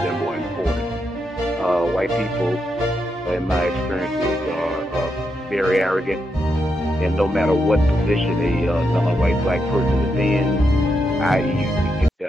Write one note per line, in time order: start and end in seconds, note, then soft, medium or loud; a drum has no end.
0.00 0.17 C5 soft
0.00 0.17 F5 soft
0.00 0.17 G#5 soft
0.07 0.19 G4 soft
0.19 0.30 F4 soft
0.32 0.43 D#4 soft
0.42 0.50 G#1 soft
0.42 0.54 D4 soft
0.42 0.51 C5 soft
0.42 0.51 F5 soft
0.55 0.66 C4 soft
0.65 0.74 A#1 soft
0.65 1.12 A#3 medium
0.65 0.88 A#4 soft
0.65 0.87 D5 soft
0.65 0.87 F5 soft
0.65 taiko soft
0.89 0.98 A#1 soft
0.89 0.99 A#4 soft
0.89 0.97 D5 soft
0.89 0.98 F5 soft
1.13 1.61 D4 medium
1.37 1.45 A#1 soft
1.37 1.59 A#4 soft
1.37 1.59 D5 soft
1.37 1.59 F5 soft
1.60 1.96 F4 medium
1.85 1.93 A#1 soft
1.85 1.93 A#4 soft
1.85 1.94 A#4 soft
1.85 1.93 D5 soft
1.97 2.08 D#4 medium
2.08 2.16 A#1 medium
2.08 2.77 D4 medium
2.08 2.30 A#4 soft
2.08 2.31 D5 soft
2.08 2.30 F5 medium
2.31 2.39 A#1 soft
2.31 2.40 A#4 soft
2.31 2.41 D5 soft
2.31 2.40 F5 soft
2.79 2.87 A#1 medium
2.79 3.26 F4 medium
2.79 3.01 A#4 medium
2.79 3.01 D5 medium
2.79 3.01 F5 soft
3.26 3.34 A#1 soft
3.26 3.34 A#4 soft
3.26 3.35 D5 soft
3.50 3.58 C2 medium
3.50 3.94 C4 medium
3.50 3.72 G4 medium
3.50 3.72 C5 medium
3.50 3.72 D#5 medium
3.50 taiko soft
3.74 3.82 C2 soft
3.74 3.82 G4 soft
3.74 3.82 C5 soft
3.74 3.83 D#5 soft
3.97 4.45 D#4 medium
4.21 4.30 C2 medium
4.21 4.43 G4 medium
4.21 4.44 C5 medium
4.21 4.43 D#5 medium
4.45 4.91 D4 medium
4.69 4.77 C2 soft
4.69 4.77 G4 soft
4.69 4.78 G4 soft
4.69 4.77 C5 soft
4.92 5.00 C2 medium
4.92 6.09 C4 medium
4.92 5.14 G4 soft
4.92 5.15 C5 soft
4.92 5.15 D#5 medium
5.16 5.24 C2 soft
5.16 5.24 G4 soft
5.16 5.24 C5 soft
5.16 5.25 D#5 soft
5.63 5.71 C2 soft
5.63 5.85 G4 soft
5.63 5.85 C5 soft
5.63 5.85 D#5 soft
6.11 6.19 C2 soft
6.11 6.19 G4 soft
6.11 6.20 G4 soft
6.11 6.19 C5 soft
6.33 6.76 D#2 soft
6.33 6.76 D#2 medium
6.33 7.24 A#3 medium
6.33 6.56 G4 soft
6.33 6.56 D#5 soft
6.33 6.57 A#5 soft
6.33 taiko soft
6.57 6.82 A#4 soft
6.57 6.81 G5 soft
6.57 6.82 G5 soft
6.81 7.23 D#2 soft
6.81 7.06 G4 soft
6.81 7.06 D#5 soft
6.81 7.05 A#5 soft
7.06 7.29 A#4 soft
7.06 7.29 G5 soft
7.29 7.71 D#2 soft
7.29 7.75 D#4 medium
7.29 7.51 G4 soft
7.29 7.52 D#5 soft
7.29 7.51 A#5 soft
7.52 7.76 A#4 soft
7.52 7.76 G5 soft
7.52 7.77 G5 soft
7.76 8.18 A#1 soft
7.76 8.18 A#2 medium
7.76 8.47 D4 medium
7.76 7.99 A#4 soft
7.76 7.99 D5 soft
7.76 7.98 A#5 soft
7.76 taiko medium
8.00 8.24 A#4 soft
8.00 8.24 C5 soft
8.00 8.24 F5 soft
8.23 8.65 A#1 soft
8.23 8.66 A#1 soft
8.23 8.66 A#2 soft
8.23 8.48 A#4 soft
8.23 8.48 D5 soft
8.23 8.47 A#5 soft
8.47 8.95 C4 medium
8.47 8.71 A#4 soft
8.47 8.71 C5 soft
8.47 8.71 F5 soft
8.47 taiko medium
8.70 9.13 A#1 medium
8.70 9.12 A#2 soft
8.70 8.93 A#4 soft
8.70 8.93 D5 soft
8.70 8.93 A#5 soft
8.95 9.18 A#4 soft
8.95 9.19 C5 soft
8.95 9.18 F5 soft
9.17 9.60 C2 medium
9.17 9.60 C2 soft
9.17 9.60 C3 medium
9.17 10.09 A#3 medium
9.17 9.40 A#4 soft
9.17 9.41 D#5 soft
9.17 9.40 A#5 soft
9.17 taiko medium
9.42 9.66 A#4 soft
9.42 9.66 C5 soft
9.42 9.66 G5 soft
9.65 10.07 C2 soft
9.65 10.07 C2 medium
9.65 10.07 C3 soft
9.65 9.89 A#4 soft
9.65 9.90 D#5 soft
9.65 9.89 A#5 soft
9.89 10.13 A#4 soft
9.89 10.13 C5 soft
9.89 10.14 G5 soft
9.89 taiko medium
10.12 10.54 C2 medium
10.12 10.55 C2 medium
10.12 10.55 C3 soft
10.12 10.60 D#4 medium
10.12 10.35 A#4 soft
10.12 10.35 D#5 soft
10.12 10.35 A#5 soft
10.37 10.61 A#4 soft
10.37 10.61 C5 soft
10.37 10.61 G5 soft
10.59 11.02 G#1 medium
10.59 11.02 G#2 medium
10.59 11.29 D4 medium
10.59 10.82 G#4 soft
10.59 10.83 D#5 soft
10.59 10.83 C6 soft
10.59 taiko medium
10.84 11.08 C5 soft
10.84 11.08 G#5 soft
11.07 11.49 G#1 medium
11.07 11.49 G#2 medium
11.07 11.31 G#4 soft
11.07 11.32 D#5 soft
11.07 11.31 C6 soft
11.30 11.78 C4 medium
11.30 11.55 C5 soft
11.30 11.56 C5 soft
11.30 11.55 G#5 soft
11.30 taiko mid medium
11.54 11.96 G#1 medium
11.54 11.97 G#1 medium
11.54 11.97 G#2 medium
11.54 11.77 G#4 soft
11.54 11.77 D#5 soft
11.54 11.77 C6 soft
11.54 taiko mid medium
11.78 12.02 C5 soft
11.78 12.03 C5 soft
11.78 12.03 G#5 soft
11.78 taiko low medium
12.00 12.08 D#2 medium
12.00 12.08 A#3 medium
12.00 12.08 A#4 medium
12.00 12.08 D#5 medium
12.00 12.08 G5 medium
12.00 taiko medium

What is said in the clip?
them are important. Uh, white people, in my experiences, are, are very arrogant, and no matter what position a uh, non-white black person is in, i.e., the